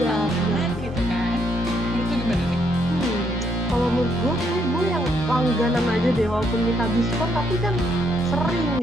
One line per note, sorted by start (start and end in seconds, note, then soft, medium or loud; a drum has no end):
0.00 0.25 D#2 medium
0.00 0.28 D#3 loud
0.00 8.79 F3 medium
0.00 3.65 C4 medium
0.00 0.28 D#4 loud
0.00 8.79 G4 medium
0.00 open hi-hat medium
0.28 0.66 F1 medium
0.28 0.68 F2 medium
0.28 0.68 F3 loud
0.28 snare medium
0.28 open hi-hat medium
0.69 0.95 F1 medium
0.69 0.91 F2 medium
0.69 open hi-hat medium
0.96 2.29 A#1 loud
0.96 2.32 A#2 medium
0.96 2.32 A#3 medium
0.96 kick loud
0.96 open hi-hat medium
1.37 open hi-hat medium
1.65 snare loud
1.65 open hi-hat medium
2.06 open hi-hat medium
2.33 2.97 F1 loud
2.33 3.00 F2 loud
2.33 3.01 F3 loud
2.33 kick loud
2.33 open hi-hat medium
2.74 open hi-hat medium
3.01 3.65 A#1 medium
3.01 3.69 A#2 medium
3.01 3.69 A#3 loud
3.01 snare loud
3.01 open hi-hat medium
3.42 open hi-hat medium
3.69 4.34 F1 medium
3.69 4.37 F2 medium
3.69 4.37 F3 loud
3.69 8.79 A#3 medium
3.69 kick loud
3.69 open hi-hat medium
4.11 open hi-hat medium
4.38 5.02 F2 medium
4.38 5.05 F3 loud
4.38 5.06 F4 loud
4.38 snare loud
4.38 open hi-hat medium
4.79 open hi-hat medium
5.06 5.70 D#2 medium
5.06 5.74 D#3 medium
5.06 5.74 D#4 loud
5.06 kick loud
5.06 open hi-hat medium
5.47 open hi-hat medium
5.75 6.12 F1 medium
5.75 6.14 F2 loud
5.75 6.14 F3 loud
5.75 snare loud
5.75 open hi-hat medium
6.15 6.40 F1 medium
6.15 6.37 F2 medium
6.15 open hi-hat medium
6.42 7.75 A#1 loud
6.42 7.78 A#2 loud
6.42 7.79 A#3 loud
6.42 kick loud
6.42 open hi-hat medium
6.83 open hi-hat medium
7.10 snare loud
7.10 open hi-hat medium
7.51 open hi-hat medium
7.78 8.43 F1 medium
7.78 8.46 F2 medium
7.78 8.46 F3 loud
7.78 kick loud
7.78 open hi-hat medium
8.19 open hi-hat medium
8.47 8.79 A#1 medium
8.47 8.79 A#2 medium
8.47 8.79 A#3 medium
8.47 snare medium
8.66 high tom medium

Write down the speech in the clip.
iya, langganan gitu kan. Menurut lo gimana nih? Hmm, kalau menurut gue kayak gue yang langganan aja deh walaupun minta diskon tapi kan sering